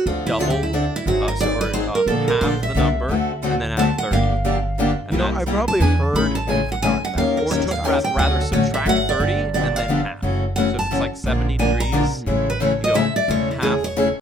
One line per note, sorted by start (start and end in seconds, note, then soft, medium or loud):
0.06 0.87 D2 loud
0.06 0.26 D3 medium
0.06 0.26 F3 medium
0.06 0.27 C4 medium
0.06 0.27 D4 medium
0.06 0.26 F4 medium
0.06 0.27 A4 medium
0.26 0.40 E4 medium
0.39 0.50 D3 loud
0.39 0.50 F3 medium
0.39 0.50 C4 medium
0.39 0.50 D4 loud
0.39 0.50 F4 medium
0.39 0.50 A4 medium
0.50 0.61 G4 medium
0.63 0.74 E4 medium
0.73 0.84 D3 medium
0.73 0.84 F3 medium
0.73 0.84 C4 loud
0.73 0.84 D4 loud
0.73 0.94 D4 medium
0.73 0.84 A4 loud
0.96 1.07 E4 medium
1.06 1.87 G#1 medium
1.06 1.27 D#3 medium
1.06 1.27 F#3 medium
1.06 1.28 C4 medium
1.06 1.28 D#4 medium
1.06 1.27 F#4 medium
1.06 1.28 G#4 medium
1.28 1.40 A#4 loud
1.40 1.51 D#3 medium
1.40 1.52 F#3 medium
1.40 1.52 C4 medium
1.40 1.52 D#4 medium
1.40 1.52 G#4 medium
1.40 1.60 D5 loud
1.61 1.73 B4 loud
1.73 1.85 D#3 medium
1.73 1.85 F#3 loud
1.73 1.85 C4 loud
1.73 1.85 D#4 medium
1.73 1.86 G#4 loud
1.73 1.94 C5 loud
1.95 2.07 A#4 medium
2.06 2.34 A#1 medium
2.06 2.29 D3 medium
2.06 2.29 F3 medium
2.06 2.29 A#3 medium
2.06 2.29 D4 medium
2.06 2.27 A4 medium
2.06 2.29 A4 medium
2.28 2.41 A#4 medium
2.41 2.70 A#1 medium
2.41 2.53 D3 medium
2.41 2.53 F3 medium
2.41 2.53 A#3 medium
2.41 2.53 D4 medium
2.41 2.54 A4 loud
2.41 2.62 C5 medium
2.63 3.40 E5 medium
2.75 3.04 C2 medium
2.75 2.87 D3 loud
2.75 2.87 F3 medium
2.75 2.87 A#3 loud
2.75 2.88 D4 loud
2.75 2.88 A4 loud
3.09 3.91 D2 medium
3.09 3.31 D3 medium
3.09 3.31 A3 medium
3.09 3.31 C4 medium
3.09 3.31 F#4 medium
3.09 3.31 A4 medium
3.43 3.54 D3 medium
3.43 3.54 A3 medium
3.43 3.55 C4 medium
3.43 3.55 F#4 loud
3.43 3.55 A4 medium
3.77 3.88 D3 loud
3.77 3.88 A3 loud
3.77 3.88 C4 medium
3.77 3.88 F#4 loud
3.77 3.89 A4 loud
3.77 3.98 A5 loud
3.98 4.11 F#5 loud
4.11 4.92 G1 medium
4.11 4.32 D3 medium
4.11 4.32 F3 medium
4.11 4.32 A#3 medium
4.11 4.33 D4 medium
4.11 4.33 G4 medium
4.11 5.10 F5 medium
4.45 4.56 D3 medium
4.45 4.56 F3 medium
4.45 4.56 A#3 medium
4.45 4.56 D4 medium
4.45 4.57 G4 loud
4.79 4.90 D3 loud
4.79 4.90 F3 loud
4.79 4.90 A#3 loud
4.79 4.90 D4 loud
4.79 4.91 G4 loud
5.12 5.67 C2 medium
5.12 5.33 C3 medium
5.12 5.33 G3 medium
5.12 5.34 A#3 medium
5.12 5.34 E4 medium
5.12 5.34 G4 medium
5.47 5.58 C3 medium
5.47 5.58 G3 loud
5.47 5.58 A#3 loud
5.47 5.58 E4 medium
5.47 5.58 G4 loud
5.68 5.82 A5 loud
5.80 6.07 E2 medium
5.80 5.92 E3 loud
5.80 5.92 B3 loud
5.80 5.92 D4 loud
5.80 5.92 G#4 loud
5.80 5.92 B4 loud
5.80 6.03 G#5 loud
6.03 6.15 A5 loud
6.13 6.95 A1 medium
6.13 6.35 C#3 medium
6.13 6.36 E3 medium
6.13 6.35 G#3 medium
6.13 6.36 A3 medium
6.13 6.36 C#4 medium
6.13 6.36 E4 medium
6.13 6.36 G#4 medium
6.13 6.36 A4 medium
6.13 6.35 B5 loud
6.35 6.50 A5 medium
6.48 6.59 C#3 medium
6.48 6.59 E3 medium
6.48 6.60 G#3 medium
6.48 6.59 A3 medium
6.48 6.60 C#4 medium
6.48 6.60 E4 medium
6.48 6.60 G#4 medium
6.48 6.60 A4 medium
6.48 6.69 G#5 medium
6.72 6.82 F#5 medium
6.82 6.93 C#3 medium
6.82 6.94 E3 medium
6.82 6.94 G#3 medium
6.82 6.94 A3 medium
6.82 6.94 C#4 loud
6.82 6.94 E4 medium
6.82 6.94 G#4 loud
6.82 6.94 A4 medium
6.82 7.03 G#5 loud
7.05 7.17 F#5 medium
7.15 7.97 D#2 medium
7.15 7.38 D#3 medium
7.15 7.38 A#3 medium
7.15 7.38 C#4 medium
7.15 7.38 G4 medium
7.15 7.38 A#4 medium
7.15 7.37 F5 medium
7.37 7.50 A#4 soft
7.51 7.61 D#3 medium
7.51 7.62 A#3 medium
7.51 7.62 C#4 medium
7.51 7.62 G4 medium
7.51 7.62 A#4 medium
7.51 7.71 C#5 medium
7.71 7.85 F5 medium
7.84 7.95 D#3 medium
7.84 7.95 A#3 medium
7.84 7.96 C#4 loud
7.84 7.96 G4 loud
7.84 7.96 A#4 loud
7.84 7.97 G5 medium
8.04 8.18 G5 loud
8.17 8.44 D2 medium
8.17 8.39 D3 medium
8.17 8.39 F#3 medium
8.17 8.40 A3 medium
8.17 8.40 C#4 medium
8.17 8.40 F#4 medium
8.17 8.39 A4 medium
8.17 8.39 F#5 medium
8.41 8.53 A4 medium
8.52 8.81 A1 medium
8.52 8.63 D3 medium
8.52 8.63 F#3 medium
8.52 8.64 A3 medium
8.52 8.64 C#4 loud
8.52 8.64 F#4 medium
8.52 8.64 A4 medium
8.52 8.73 C#5 medium
8.74 8.86 E5 medium
8.86 9.15 G#1 medium
8.86 8.97 D3 medium
8.86 8.97 F#3 loud
8.86 8.97 A3 medium
8.86 8.97 C#4 loud
8.86 8.98 F#4 loud
8.86 8.98 A4 loud
8.86 9.08 F#5 loud
9.09 9.40 D5 loud
9.19 10.01 G1 loud
9.19 9.40 D3 medium
9.19 9.41 F3 medium
9.19 9.41 B3 medium
9.19 9.41 D4 medium
9.19 9.41 G4 medium
9.54 9.66 D3 medium
9.54 9.66 F3 medium
9.54 9.66 B3 medium
9.54 9.66 D4 medium
9.54 9.66 G4 medium
9.54 9.76 D5 medium
9.76 10.09 F5 medium
9.88 9.99 D3 medium
9.88 10.00 F3 medium
9.88 10.00 B3 medium
9.88 10.00 D4 loud
9.88 10.00 G4 loud
10.22 11.04 F#1 medium
10.22 10.43 C#3 medium
10.22 10.43 E3 medium
10.22 10.43 F#3 medium
10.22 10.43 A3 medium
10.22 10.43 C#4 medium
10.22 10.44 E4 medium
10.22 10.44 F#4 medium
10.22 10.44 A4 medium
10.56 10.67 C#3 medium
10.56 10.68 E3 medium
10.56 10.68 F#3 medium
10.56 10.68 A3 medium
10.56 10.68 C#4 medium
10.56 10.68 E4 medium
10.56 10.68 F#4 loud
10.56 10.68 A4 medium
10.56 10.76 F#5 medium
10.79 11.09 A5 loud
10.91 11.01 C#3 medium
10.91 11.02 E3 medium
10.91 11.01 F#3 medium
10.91 11.02 A3 medium
10.91 11.02 C#4 loud
10.91 11.02 E4 medium
10.91 11.02 F#4 loud
10.91 11.02 A4 medium
11.24 12.05 A#1 medium
11.24 11.45 D3 medium
11.24 11.46 F3 medium
11.24 11.46 G#3 medium
11.24 11.46 A#3 medium
11.24 11.46 D4 medium
11.24 11.46 F4 medium
11.24 11.46 G#4 medium
11.24 11.46 A#4 medium
11.59 11.69 D3 medium
11.59 11.69 F3 medium
11.59 11.70 G#3 medium
11.59 11.70 A#3 medium
11.59 11.70 D4 loud
11.59 11.70 F4 medium
11.59 11.70 G#4 medium
11.59 11.71 A#4 medium
11.59 11.79 G#5 medium
11.80 12.11 A#5 loud
11.92 12.03 D3 medium
11.92 12.03 F3 loud
11.92 12.04 G#3 medium
11.92 12.03 A#3 loud
11.92 12.04 D4 loud
11.92 12.04 F4 medium
11.92 12.04 G#4 loud
11.92 12.04 A#4 loud
12.26 13.08 A1 medium
12.26 12.47 C#3 medium
12.26 12.47 E3 medium
12.26 12.47 G#3 medium
12.26 12.47 A3 medium
12.26 12.47 C#4 medium
12.26 12.48 E4 medium
12.26 12.48 G#4 medium
12.26 12.48 A4 medium
12.50 12.63 B4 medium
12.60 12.71 C#3 medium
12.60 12.71 E3 medium
12.60 12.71 G#3 medium
12.60 12.72 A3 medium
12.60 12.72 C#4 loud
12.60 12.72 E4 loud
12.60 12.72 G#4 loud
12.60 12.72 A4 medium
12.60 12.81 C#5 medium
12.84 12.95 D#5 loud
12.94 13.05 C#3 loud
12.94 13.05 E3 medium
12.94 13.05 G#3 medium
12.94 13.05 A3 loud
12.94 13.06 C#4 loud
12.94 13.05 E4 loud
12.94 13.05 G#4 loud
12.94 13.06 A4 loud
12.94 13.15 E5 loud
13.16 13.28 D5 loud
13.28 14.10 E1 medium
13.28 13.49 C#3 medium
13.28 13.49 E3 medium
13.28 13.49 G#3 medium
13.28 13.50 A3 medium
13.28 13.50 C#4 medium
13.28 13.49 E4 medium
13.28 13.50 G#4 medium
13.28 13.49 A4 medium
13.28 13.49 C#5 loud
13.51 13.63 E4 medium
13.61 13.72 C#3 medium
13.61 13.73 E3 medium
13.61 13.74 G#3 medium
13.61 13.73 A3 medium
13.61 13.73 C#4 loud
13.61 13.74 E4 medium
13.61 13.73 G#4 loud
13.61 13.83 G#4 medium
13.61 13.74 A4 medium
13.84 14.15 C#5 medium
13.96 14.07 C#3 loud
13.96 14.07 E3 loud
13.96 14.07 G#3 medium
13.96 14.07 A3 loud
13.96 14.07 C#4 loud
13.96 14.08 E4 loud
13.96 14.08 G#4 loud
13.96 14.08 A4 medium